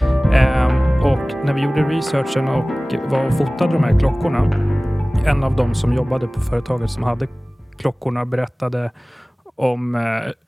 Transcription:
Already playing: fingered electric bass C2, harp E4 G4 A#4, flugelhorn D5
0.09 harp C5, closed hi-hat, high conga, shaker
0.23 fingered electric bass C2, grand piano G3 A#3 C4 E4 A#4, harp E4, flugelhorn C5, kick, closed hi-hat, shaker
0.40 harp G4, low conga, shaker
0.54 fingered electric bass C2, harp A#4, shaker
0.70 grand piano G3 A#3 C4 E4 A#4, clap, closed hi-hat, low woodblock, shaker
0.84 harp G4, closed hi-hat, high conga, shaker
1.01 fingered electric bass G1, harp G4, shaker
1.15 grand piano G3 A#3 C4 E4 D5, flugelhorn G4, harp A#4, shaker
1.31 harp C5, closed hi-hat, shaker
1.46 harp E4, closed hi-hat, shaker
1.62 harp G4, closed hi-hat, low woodblock, shaker
1.77 grand piano G3 A#3 C4 E4 A#4, harp A#4, high conga, shaker
1.93 harp C5, closed hi-hat, shaker
2.08 harp G4, clap, closed hi-hat, shaker
2.23 grand piano G3 A#3 C4 E4 A#4, harp G4, closed hi-hat, shaker
2.38 harp A#4, shaker
2.54 harp C5, closed hi-hat, high conga, low woodblock, shaker
2.68 grand piano G3 A#3 C4 E4 A#4, harp E4, closed hi-hat, shaker
2.85 harp G4, closed hi-hat, shaker
3.00 harp A#4, shaker
3.15 grand piano G3 A#3 C4 E4 A#4, harp G5, clap, closed hi-hat, shaker
3.30 harp E5, closed hi-hat, high conga, low conga, shaker
3.46 harp E5, closed hi-hat, low woodblock, shaker
3.60 grand piano F3 G3 A#3 C4 C5, harp C5, high tom, shaker
3.77 harp G4, closed hi-hat, mid tom, shaker
3.91 fingered electric bass G1, harp F4, synth texture D6, kick, shaker
4.08 harp G4, low woodblock, shaker
4.21 grand piano G3 A#3 C4 F4 A4, harp A4, high conga, shaker
4.38 fingered electric bass G1, harp A#4, shaker
4.53 harp G4, clap, shaker
4.68 grand piano G3 A#3 C4 F4 A4, harp G4, shaker
4.83 fingered electric bass G1, harp A4, shaker
4.99 harp A#4, high conga, low woodblock, shaker
5.13 fingered electric bass G1, grand piano G3 A#3 C4 F4 A5, harp F4, kick, shaker
5.30 harp G4, low conga, shaker
5.45 fingered electric bass G1, harp A4, shaker
5.59 grand piano G3 A#3 C4 F4 A5, clap, shaker
5.75 harp G4, high conga, shaker
5.91 fingered electric bass D2, harp G4, low woodblock, shaker
6.05 grand piano G3 A#3 C4 F4 C5, harp A4, shaker
6.22 harp A#4, shaker
6.36 fingered electric bass G1, kick, shaker
6.53 shaker
6.66 grand piano G3 A#3 C4 F4 A5, high conga, shaker
6.83 fingered electric bass G1, low woodblock, shaker
6.98 clap
7.13 grand piano G3 A#3 C4 F4 A4, shaker
7.29 fingered electric bass G1, shaker
7.45 high conga
7.59 fingered electric bass G1, grand piano G3 A#3 C4 F4 A4, kick
7.76 low woodblock, shaker
7.90 fingered electric bass G1, shaker
8.05 grand piano G3 A#3 C4 F4 A4, clap
8.20 high conga, low conga
8.37 fingered electric bass D2
8.51 grand piano G3 A#3 C4 F4 C5
8.68 low woodblock, shaker

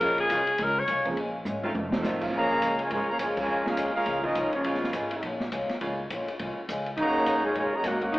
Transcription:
Already playing: tenor saxophone A#4
0.01 upright bass A#1, steel-string acoustic guitar A#2 G#3 C#4 F4, saxophone section C#3 G#3 A#3 F4, kick, ride
0.18 tenor saxophone G#4, ride
0.30 upright bass C2, steel-string acoustic guitar A#2 G#3 C#4 F4, saxophone section C#3 G#3 A#3 F4, kick, hi-hat pedal, ride
0.47 ride
0.58 upright bass C#2, steel-string acoustic guitar A#2 G#3 C#4 F4, kick, ride
0.64 tenor saxophone A#4
0.79 tenor saxophone C#5
0.88 upright bass C2, steel-string acoustic guitar A#2 G#3 C#4 F4, kick, hi-hat pedal, ride
1.05 grand piano F3 A#3 C4 C#4 G#4, ride
1.17 upright bass A#1, steel-string acoustic guitar A#2 G#3 C#4 F4, kick, ride
1.45 upright bass G#1, steel-string acoustic guitar A#2 G#3 C#4 F4, hi-hat pedal, high tom
1.63 saxophone section D#3 A3 C4 F4, high tom
1.74 upright bass F1, steel-string acoustic guitar F2 D#3 A3 C4, high tom
1.92 grand piano F3 A3 C4 D#4 A4, snare
2.02 upright bass A1, steel-string acoustic guitar F2 D#3 A3 C4, saxophone section D#3 A3 C4 F4, snare, hi-hat pedal
2.21 grand piano F3 A#3 C4 C#4 F4, kick, crash
2.30 upright bass A#1, steel-string acoustic guitar A#2, saxophone section C#3 G#3 A#3 F4, kick
2.35 trombone section C#3 F3 A#3, steel-string acoustic guitar G#3 C#4 F4, trumpet section G#4 F5 A#5
2.39 upright bass G#1, trumpet section C#5
2.52 upright bass F1
2.62 upright bass C#2, steel-string acoustic guitar A#2 G#3 C#4 F4, kick, hi-hat pedal, ride
2.79 trombone section C#3 F3 G#3, ride
2.83 trumpet section F4 A#4 C#5 G#5
2.90 upright bass G#2, steel-string acoustic guitar A#2 G#3 C#4 F4, trombone section C#3 F3 G#3, trumpet section F4 A#4 C#5 G#5, kick, ride
3.08 trombone section C#3 F3 A#3, trumpet section G#4 C#5 F5 A#5, muted upright bass stroke
3.19 upright bass F#2, steel-string acoustic guitar A#2 G#3 C#4 F4, trombone section C#3 F3 G#3, trumpet section F4 A#4 C#5 G#5, kick, hi-hat pedal, ride
3.37 trombone section C#3 F3 G#3, kick, crash
3.41 trumpet section F4 A#4 C#5 G#5
3.48 upright bass F2, steel-string acoustic guitar A#2 G#3 C#4 F4
3.64 trombone section G#3 C#4 F4, trumpet section C#4 A#4, snare
3.68 trumpet section G#4 F5
3.77 upright bass D#2, steel-string acoustic guitar A#2 G#3 C#4 F4, kick, hi-hat pedal, ride
3.93 trombone section G#3 C#4 F4, trumpet section C#4 G#4 A#4 F5
4.06 upright bass C#2, steel-string acoustic guitar A#2 G#3 C#4 F4, kick, ride
4.23 saxophone section C#3 G#3 A#3 F4, trombone section F3 G#3 D#4, trumpet section C#4 G#4 A#4 D#5, kick
4.35 upright bass C2, steel-string acoustic guitar A#2 G#3 C#4 F4, kick, hi-hat pedal, ride
4.53 trombone section F3 G#3 C#4, trumpet section A#3 F4 G#4 C#5, muted upright bass stroke, ride
4.64 upright bass A#1, steel-string acoustic guitar A#2 G#3 C#4 F4, saxophone section C#3 G#3 A#3 F4, kick, ride
4.74 snare
4.84 snare
4.93 upright bass G#1, steel-string acoustic guitar A#2 G#3 C#4 F4, kick, hi-hat pedal, ride
5.11 ride
5.23 upright bass A#1, steel-string acoustic guitar A#2 G#3 C#4, kick, ride
5.27 steel-string acoustic guitar F4
5.40 snare
5.52 upright bass C2, steel-string acoustic guitar A#2 G#3 C#4 F4, kick, hi-hat pedal, ride
5.69 muted upright bass stroke, snare, ride
5.81 upright bass C#2, steel-string acoustic guitar A#2 G#3 C#4 F4, saxophone section C#3 G#3 A#3 F4, kick, ride
6.10 upright bass A#1, steel-string acoustic guitar A#2 G#3 C#4 F4, kick, hi-hat pedal, ride
6.28 muted upright bass stroke, ride
6.39 upright bass C2, steel-string acoustic guitar A#2 G#3 C#4 F4, kick, ride
6.57 muted upright bass stroke
6.69 upright bass C#2, steel-string acoustic guitar A#2 G#3 C#4 F4, kick, hi-hat pedal, ride
6.86 ride
6.97 upright bass D#2, saxophone section C#3 F#3 A#3 D#4, trombone section C#3 F#3 A#3, steel-string acoustic guitar D#3 A#3 C#4 F#4, trumpet section D#5, kick, ride
7.01 trumpet section F#4 C#5 A#5
7.26 upright bass F#2, steel-string acoustic guitar D#3 A#3 C#4 F#4, kick, hi-hat pedal, ride
7.43 trombone section G#3, trumpet section F4 A#4 C#5 G#5, muted upright bass stroke
7.55 upright bass A#2, steel-string acoustic guitar D#3 A#3 C#4 F#4, trombone section G#3, trumpet section A#4 C#5 G#5, kick, ride
7.59 trumpet section F4
7.72 trombone section C#3 F#3 A#3, trumpet section F#4 D#5 A#5, muted upright bass stroke
7.76 trumpet section C#5
7.84 upright bass G#2, steel-string acoustic guitar D#3 A#3 C#4 F#4, trombone section A#3 C#4 F#4, trumpet section C#5, kick, snare, hi-hat pedal, ride
7.88 trumpet section D#4 A#4 F#5
8.02 trombone section A#3 C#4 F#4, trumpet section D#4 A#4 C#5 F#5, kick, ride
8.13 upright bass F#2, saxophone section C#3 F#3 A#3 D#4, steel-string acoustic guitar D#3 A#3, kick, ride

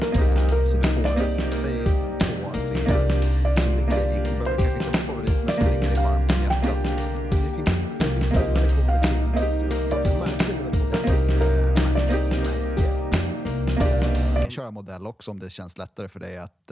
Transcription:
Already playing: ambient pad C3 A#3 D#4, upright piano A#3 C4 D#4 G4, nylon-string guitar A#3
0.02 felt piano A#4, snare
0.12 upright bass C2, upright piano A#3 C4, nylon-string guitar A#3, kick, open hi-hat
0.18 upright piano D#4 G4
0.36 snare
0.49 felt piano A#4, open hi-hat
0.83 nylon-string guitar D#4, snare, open hi-hat
1.04 felt piano D5, snare
1.16 upright piano A#3 C4 D#4, open hi-hat
1.21 upright piano G4
1.38 snare
1.52 nylon-string guitar A#3, open hi-hat
1.86 nylon-string guitar G4, kick, open hi-hat
2.20 upright bass F2, snare, open hi-hat
2.54 upright bass C2, nylon-string guitar A#3, open hi-hat
2.75 snare
2.86 upright bass C2, ambient pad D3 A#3 G4, upright piano A#3 D4, nylon-string guitar A#3, kick, open hi-hat
2.90 upright piano F4 G4, felt piano D5
3.10 snare
3.22 open hi-hat
3.45 felt piano D5
3.56 nylon-string guitar F4, snare, open hi-hat
3.88 upright piano A#3 D4, open hi-hat
3.92 upright piano F4, felt piano D5
3.96 upright piano G4
4.25 nylon-string guitar A#3, open hi-hat
4.45 felt piano C5, closed hi-hat
4.58 nylon-string guitar G4, kick, open hi-hat
4.80 snare
4.93 snare, open hi-hat
5.27 nylon-string guitar A#3, kick, open hi-hat
5.48 felt piano D5, snare
5.57 upright piano A#3 D4, nylon-string guitar A#3, kick, open hi-hat
5.61 upright bass C2, upright piano F4
5.66 upright piano G4
5.82 snare
5.95 felt piano F5, open hi-hat
6.29 nylon-string guitar F4, snare, open hi-hat
6.50 felt piano G5, snare
6.62 upright piano A#3 D4 F4 G4, open hi-hat
6.85 snare
6.97 nylon-string guitar A#3, open hi-hat
7.32 nylon-string guitar G4, kick, open hi-hat
7.66 upright bass F2, snare, open hi-hat
8.00 upright bass C2, nylon-string guitar A#3, snare, open hi-hat
8.21 snare
8.31 ambient pad C3 D#4, upright piano A#3 C4, nylon-string guitar A#3, kick, open hi-hat
8.35 upright bass C2, upright piano D#4, felt piano D#5
8.39 upright piano G4
8.56 snare
8.69 open hi-hat
8.88 felt piano F5
9.02 nylon-string guitar D#4, snare, open hi-hat
9.34 upright piano A#3 C4, felt piano D#5, open hi-hat
9.39 upright piano D#4 G4
9.71 nylon-string guitar A#3, open hi-hat
9.91 felt piano D5, closed hi-hat
10.05 nylon-string guitar G4, kick, open hi-hat
10.26 snare
10.39 snare, open hi-hat
10.73 nylon-string guitar A#3, kick, open hi-hat
10.93 felt piano A#4, snare
11.04 upright bass C2, upright piano A#3 C4, nylon-string guitar A#3, kick, open hi-hat
11.09 upright piano D#4 G4
11.29 snare
11.41 felt piano A#4, open hi-hat
11.75 nylon-string guitar D#4, snare, open hi-hat
11.95 felt piano D5, snare
12.09 upright piano A#3 C4 D#4, open hi-hat
12.13 upright piano G4
12.31 snare
12.43 nylon-string guitar A#3, open hi-hat
12.77 nylon-string guitar G4, kick, open hi-hat
13.12 upright bass F2, snare, open hi-hat
13.45 upright bass C2, nylon-string guitar A#3, open hi-hat
13.67 snare
13.77 upright bass C2, ambient pad D3 G4, upright piano A#3 D4, nylon-string guitar A#3, kick, open hi-hat
13.81 upright piano F4 G4, felt piano D5
14.02 snare
14.15 open hi-hat
14.36 felt piano D5

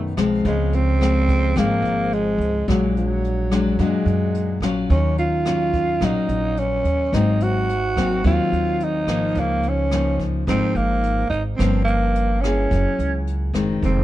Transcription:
Already playing: upright bass F#2, nylon-string guitar B2 D#3 A3 C#4, tenor saxophone A3
0.17 upright bass B1, nylon-string guitar F3 G#3 C4, cross-stick, closed hi-hat
0.45 upright bass C#2, nylon-string guitar C#3, tenor saxophone G#3, kick, closed hi-hat
0.73 tenor saxophone C4, closed hi-hat
1.01 nylon-string guitar F3 G#3 C4, cross-stick, closed hi-hat
1.28 kick, closed hi-hat
1.56 upright bass G#1, nylon-string guitar G#2 F3 G#3 C4, tenor saxophone A#3, kick, cross-stick, closed hi-hat
1.82 upright bass G#1, closed hi-hat
2.13 tenor saxophone G#3, closed hi-hat
2.38 upright bass C#2, closed hi-hat
2.68 upright bass A#1, nylon-string guitar A#2 F#3 G#3 D4, tenor saxophone F#3, kick, cross-stick, closed hi-hat
2.97 tenor saxophone F#3, closed hi-hat
3.24 closed hi-hat
3.51 nylon-string guitar F#3 G#3 D4, cross-stick, closed hi-hat
3.79 upright bass F#2, nylon-string guitar A#2 F#3 G#3 D4, tenor saxophone G#3, kick, closed hi-hat
4.06 upright bass F#2, closed hi-hat
4.34 closed hi-hat
4.60 upright bass A#1, nylon-string guitar F#3 C#4 F4, cross-stick, closed hi-hat
4.90 upright bass D#2, nylon-string guitar D#3, tenor saxophone C#4, kick, closed hi-hat
5.18 tenor saxophone F4, closed hi-hat
5.45 nylon-string guitar F#3 C#4 F4, cross-stick, closed hi-hat
5.73 kick, closed hi-hat
6.01 upright bass A#1, nylon-string guitar A#2 F#3 C#4 F4, tenor saxophone D#4, kick, cross-stick, closed hi-hat
6.29 upright bass A#1, closed hi-hat
6.57 tenor saxophone C#4, closed hi-hat
6.84 upright bass D#2, closed hi-hat
7.13 upright bass G#1, nylon-string guitar G#2 F#3 A#3 C4, tenor saxophone D#4, kick, cross-stick, closed hi-hat
7.40 tenor saxophone F#4, closed hi-hat
7.69 closed hi-hat
7.97 nylon-string guitar F#3 A#3 C4, kick, cross-stick, closed hi-hat
8.24 upright bass D#2, nylon-string guitar D#3 F#3 A#3 C4, tenor saxophone F4, kick, closed hi-hat
8.52 upright bass D#2, closed hi-hat
8.80 tenor saxophone D#4, closed hi-hat
9.07 upright bass G#1, nylon-string guitar F3 A#3 D#4, cross-stick, closed hi-hat
9.35 upright bass C#2, nylon-string guitar C#3, kick, closed hi-hat
9.40 tenor saxophone A#3
9.63 closed hi-hat
9.69 tenor saxophone C#4
9.91 nylon-string guitar F3 A#3 D#4, cross-stick, closed hi-hat
10.20 kick, closed hi-hat
10.47 upright bass G#1, nylon-string guitar G#2 F3 A#3 D#4, tenor saxophone C4, kick, cross-stick, closed hi-hat
10.75 upright bass G#1, tenor saxophone A#3, closed hi-hat
11.03 closed hi-hat
11.30 upright bass G#1, tenor saxophone D#4, closed hi-hat
11.56 upright bass G1, nylon-string guitar G2 F3 A#3 C#4, tenor saxophone C4, kick, cross-stick, closed hi-hat
11.85 tenor saxophone A#3, closed hi-hat
12.15 closed hi-hat
12.41 nylon-string guitar A#3 E4 G#4, tenor saxophone C#4, cross-stick, closed hi-hat
12.71 upright bass F#1, nylon-string guitar F#3, kick, closed hi-hat
12.99 upright bass C#2, closed hi-hat
13.27 closed hi-hat
13.53 upright bass F#1, nylon-string guitar D#3 G#3 C4, cross-stick, closed hi-hat
13.82 upright bass F1, nylon-string guitar F2, tenor saxophone C4, kick, closed hi-hat

